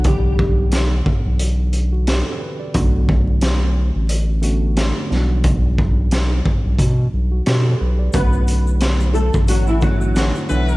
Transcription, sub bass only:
X:1
M:4/4
L:1/16
Q:"Swing 16ths" 1/4=89
K:Bm
V:1 name="Sub bass" clef=bass
B,,,6- B,,, B,,,6 z3 | B,,,6- B,,, A,,,6 z B,,,2- | B,,,6- B,,, B,,, B,,2 B,,,2 B,,2 B,,,2 | B,,,6- B,,, A,,,6 z B,,,2 |]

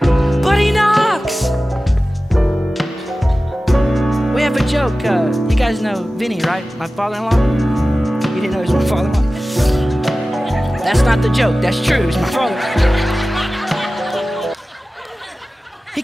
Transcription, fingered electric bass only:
X:1
M:4/4
L:1/16
Q:"Swing 16ths" 1/4=66
K:Bdor
V:1 name="Fingered electric bass" clef=bass
C,,2 C,, z3 B,,,2 F,,,2 F,,,2 z2 E,,, z | B,,,4 B,,,2 z8 z2 | B,,,2 D,, z3 D,,2 z2 C,,2 z2 F,,, z | B,,,4 B,,,2 z2 G,,,4 z4 |]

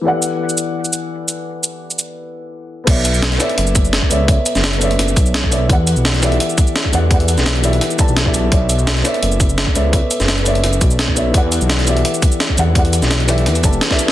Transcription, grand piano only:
X:1
M:4/4
L:1/16
Q:1/4=170
K:Bm
V:1 name="Grand piano"
[E,B,GAdf]16- | [E,B,GAdf]16 | [B,Acde]6 [B,Acde]8 [B,Acde]2 | [B,Acde]6 [B,Acde]8 [B,Acde]2 |
[E,B,GAdf]6 [E,B,GAde]8 [E,B,GAdf]2 | [E,B,GAdf]6 [E,B,GAde]4 [E,B,GAda] z2 [E,B,GAde]3 | [B,Acde]6 [B,Acde]8 [B,Acde]2 | [B,Acde]6 [B,Acde]8 [B,Acde]2 |
[E,B,GAdf]6 [E,B,GAde]8 [E,B,GAdf]2 | [E,B,GAdf]6 [E,B,GAde]4 [E,B,GAda] z2 [E,B,GAde]3 |]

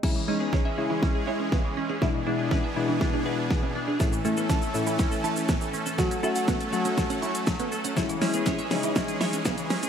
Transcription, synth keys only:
X:1
M:4/4
L:1/8
Q:1/4=121
K:C#m
V:1 name="Synth keys"
[G,CE] [G,CD] z [G,CE]3 z2 | [B,,G,=DE] [B,,G,DE] z [B,,G,DE]3 z2 | [A,CE] [A,CE] z [A,CE]3 z2 | [A,CF] [A,CF] z [A,CF]3 z2 |
[G,CE] [G,CE] z [G,CD]3 z2 |]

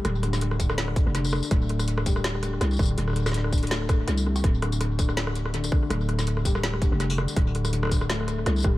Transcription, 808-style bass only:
X:1
M:4/4
L:1/16
Q:"Swing 16ths" 1/4=164
K:Dm
V:1 name="808-style bass" clef=bass
D,,,8- D,,,3 F,,,4 z | D,,,12 C,,2 D,,,2 | D,,,12 C,,4 | D,,,12- D,,,2 z2 |
D,,,8- D,,,3 F,,,4 z | D,,,12 C,,2 D,,,2 |]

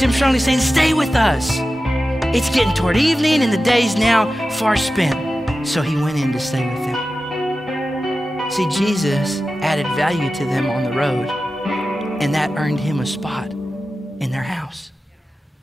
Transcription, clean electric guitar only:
X:1
M:4/4
L:1/8
Q:"Swing 16ths" 1/4=83
K:G
V:1 name="Clean electric guitar"
C, C E A E C E A | A,, C E c E C E D, | D, C F B F C F B | G, D F B F D F B |
[G,A,DFB]8 |]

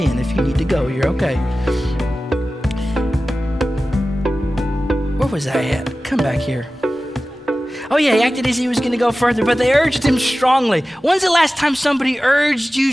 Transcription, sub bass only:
X:1
M:4/4
L:1/16
Q:1/4=93
K:Ador
V:1 name="Sub bass" clef=bass
A,,,3 A,,,2 z B,,, z B,,,3 A,,,2 z B,,, z | A,,,3 A,,,3 G,,,2 G,,,3 F,,,3 G,,,2 | z16 | z16 |
z16 |]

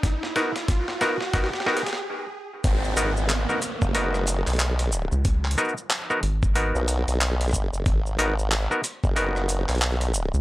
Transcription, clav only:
X:1
M:4/4
L:1/16
Q:"Swing 16ths" 1/4=92
K:G#m
V:1 name="Clav"
z2 [B,DFA] z3 [B,DFA] z [B,DFA] z [B,DFA] z4 z | z2 [B,DFA] z2 [B,DFA] z2 [B,DFA]8- | [B,DFA]2 [B,DFA] z2 [B,DFA] z2 [B,DFA]8- | [B,DFA]2 [B,DFA] z2 [B,DFA] z2 [B,DFA]8 |]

